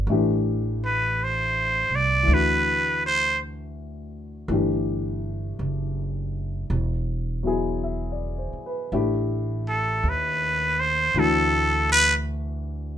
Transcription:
Already playing: grand piano D5
0.07 upright bass A1, grand piano E3 A3 D4
0.11 grand piano G4
0.85 muted trumpet B4
1.23 muted trumpet C5
1.89 upright bass C2
1.95 muted trumpet D5
2.23 grand piano E3 A3
2.28 upright bass D2, grand piano D4
2.34 grand piano F#4, muted trumpet B4
3.06 muted trumpet C5
4.48 upright bass G1, grand piano E3 A3 D4
4.53 grand piano G4
5.59 upright bass F#1
6.70 upright bass E1
7.43 grand piano B2 F#3 E4
7.47 grand piano G#4
7.84 grand piano E5
8.12 grand piano D5
8.38 grand piano C5
8.53 muted upright bass stroke
8.66 grand piano B4
8.92 upright bass A1, grand piano A3 D4 E4 G4
9.69 muted trumpet A4
10.03 upright bass D#2
10.09 muted trumpet B4
10.80 muted trumpet C5
11.14 upright bass D2, grand piano E3 A3 D4 F#4
11.19 muted trumpet A4
11.92 muted trumpet B4

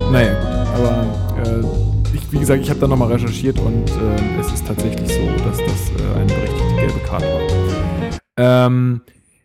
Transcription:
Already playing: upright bass F#1, upright piano A#2 F3 D#4 G#4 B4, bass clarinet G#3, alto saxophone B4
0.13 bass clarinet G#3, alto saxophone C#5
0.23 closed hi-hat
0.41 bass clarinet B3, alto saxophone D#5, open hi-hat
0.53 upright bass G#1, open hi-hat
0.64 bass clarinet A#3, alto saxophone D5, snare
0.73 bass clarinet B3, alto saxophone D#5, snare
0.84 cross-stick, closed hi-hat
1.02 bass clarinet F3, alto saxophone G#4, open hi-hat
1.13 upright bass F#1, open hi-hat
1.45 closed hi-hat
1.62 upright piano D#3 G#3 C#4 F#4 A#4, open hi-hat
1.74 upright bass G#1, open hi-hat
1.93 kick
2.05 cross-stick, closed hi-hat
2.23 muted upright bass stroke, open hi-hat
2.34 upright bass F#1, upright piano C#3 F#3 B3 F4 G#4, open hi-hat
2.65 snare, closed hi-hat
2.82 upright piano C#3 F#3 B3 F4 G#4, kick, open hi-hat
2.95 upright bass G#1, open hi-hat
3.27 cross-stick, closed hi-hat
3.36 upright bass B1
3.45 upright bass F#1, open hi-hat
3.55 upright bass G#1, upright piano D#3 G#3 C#4 F#4 A#4, ride
3.86 upright bass C#2, hi-hat pedal, ride
3.91 alto saxophone G#4
4.08 alto saxophone F4
4.17 upright bass F2, alto saxophone F#4, ride
4.38 alto saxophone G#4
4.47 upright bass D#2, hi-hat pedal, ride
4.67 ride
4.77 upright bass C#2, upright piano F3 A#3 D#4 G#4 C5, ride
4.95 muted upright bass stroke
5.07 upright bass C2, alto saxophone A#4, hi-hat pedal, ride
5.28 alto saxophone F#4
5.37 upright bass A#1, alto saxophone G#4, ride
5.55 alto saxophone A#4, muted upright bass stroke
5.67 upright bass F#1, snare, hi-hat pedal, ride
5.86 kick, ride
5.98 upright bass G#1, ride
6.15 upright piano D#3 G#3 C#4 F#4 A#4
6.27 upright bass C2, alto saxophone C5, hi-hat pedal, ride
6.46 alto saxophone G#4, ride
6.57 upright bass A#1, alto saxophone A#4, ride
6.78 alto saxophone C5
6.87 upright bass C#2, hi-hat pedal, ride
7.05 muted upright bass stroke, ride
7.17 upright bass D#2, upright piano D#3 G#3 C#4 F#4 A#4, ride
7.22 alto saxophone C#5
7.39 alto saxophone A#4
7.48 upright bass F#2, hi-hat pedal, ride
7.52 alto saxophone F#4
7.67 alto saxophone D#4, snare
7.78 upright bass F2, high tom
7.83 alto saxophone C#4
7.98 alto saxophone A#3, high tom
8.09 upright bass D#2, snare, hi-hat pedal

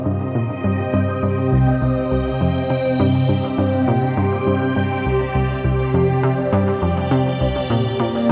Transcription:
Already playing: string machine C3 C4 F4 G4 D#5
0.06 synth arpeggio sound G2
0.25 string machine G5
0.35 synth arpeggio sound A#2
0.64 synth arpeggio sound G2
0.94 synth arpeggio sound G2
1.23 synth arpeggio sound G2
1.53 synth arpeggio sound C2
1.82 synth arpeggio sound C2
2.11 synth arpeggio sound C2
2.41 synth arpeggio sound F2
2.70 synth arpeggio sound C3
3.00 synth arpeggio sound G2
3.29 synth arpeggio sound G2
3.58 synth arpeggio sound G2
3.88 synth arpeggio sound A#2
4.17 synth arpeggio sound G2, string machine D5
4.47 synth arpeggio sound G2
4.76 synth arpeggio sound G2
5.06 synth arpeggio sound C2
5.35 synth arpeggio sound C2
5.64 synth arpeggio sound C2
5.94 synth arpeggio sound F2
6.23 synth arpeggio sound C3
6.53 synth arpeggio sound G2
6.82 synth arpeggio sound F2
7.11 synth arpeggio sound C3
7.41 synth arpeggio sound C2
7.70 synth arpeggio sound A#2, string machine A#2
7.81 string machine A#3
7.98 synth arpeggio sound A#2, string machine F4

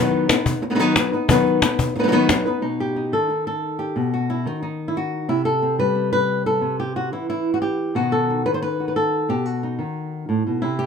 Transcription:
Already playing: nylon-string guitar D#3 F#3 B3 D#4 B4
0.29 nylon-string guitar B3 D#4 B4, cajon slap
0.46 cajon bass
0.62 muted nylon-string guitar stroke
0.70 nylon-string guitar F#3 B3 D#4 B4
0.75 nylon-string guitar F#3 B3 D#4 B4
0.79 nylon-string guitar D#3 F#3 B3 D#4 B4
0.96 nylon-string guitar F#3 B3 D#4 B4, cajon slap
1.12 nylon-string guitar B3 D#4 B4, cajon slap
1.28 nylon-string guitar D#3 F#3 B3 D#4 B4, cajon bass
1.46 cajon slap
1.62 nylon-string guitar B3 D#4 B4, cajon slap
1.79 cajon bass
1.95 nylon-string guitar B3 D#4, muted nylon-string guitar stroke, cajon slap
2.00 nylon-string guitar F#3 B3 D#4 B4
2.04 nylon-string guitar F#3 B4
2.08 nylon-string guitar D#3 B3 D#4 B4
2.12 nylon-string guitar F#3 B3 D#4 B4
2.29 nylon-string guitar F#3 B3 D#4 B4, cajon bass, cajon slap
2.45 nylon-string guitar B3 D#4 B4, cajon slap
2.62 nylon-string guitar B2 D#4
2.80 nylon-string guitar G4
2.96 nylon-string guitar D#4
3.12 nylon-string guitar D#3 A4
3.30 nylon-string guitar D#4
3.47 nylon-string guitar A4
3.79 nylon-string guitar G4
3.96 nylon-string guitar B2
4.14 nylon-string guitar F#4
4.30 nylon-string guitar E4
4.46 nylon-string guitar D#3 D#4
4.63 nylon-string guitar D#4
4.88 nylon-string guitar E4
4.97 nylon-string guitar F#4
5.29 nylon-string guitar C3 E4
5.45 nylon-string guitar A4
5.62 nylon-string guitar C4
5.79 nylon-string guitar G3 B4
5.95 nylon-string guitar C4
6.13 nylon-string guitar B4
6.46 nylon-string guitar A4
6.62 nylon-string guitar C3
6.80 nylon-string guitar G4
6.96 nylon-string guitar F#4
7.12 nylon-string guitar E3 E4
7.30 nylon-string guitar E4
7.54 nylon-string guitar F#4
7.62 nylon-string guitar G4
7.95 nylon-string guitar B2 D#3 D#4 F#4
8.12 nylon-string guitar A4
8.30 nylon-string guitar D#4
8.46 nylon-string guitar D#3 B4
8.54 nylon-string guitar C5
8.62 nylon-string guitar B4
8.80 nylon-string guitar F#4
8.88 nylon-string guitar B4
8.96 nylon-string guitar A4
9.29 nylon-string guitar B2 G4
9.46 nylon-string guitar F#4
9.63 nylon-string guitar D#4
9.79 nylon-string guitar D#3
10.29 nylon-string guitar A2
10.47 nylon-string guitar B2
10.62 nylon-string guitar C3 E4
10.79 nylon-string guitar G4

